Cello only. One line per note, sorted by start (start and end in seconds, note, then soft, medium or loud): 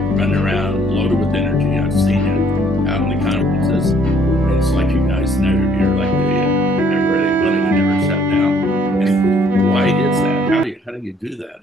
0.00 0.12 B3 soft
0.10 1.96 A3 soft
1.96 2.27 G3 soft
2.26 2.59 B3 soft
2.58 2.88 A3 soft
2.89 3.22 G3 soft
3.20 3.86 F#3 soft
3.85 5.15 E3 soft
5.15 5.82 G3 soft
5.80 6.80 B3 medium
6.79 7.73 E4 medium
7.72 8.64 D4 medium
8.63 8.93 B3 medium
8.94 9.53 G3 medium
9.54 10.50 B3 medium
10.48 10.63 E4 medium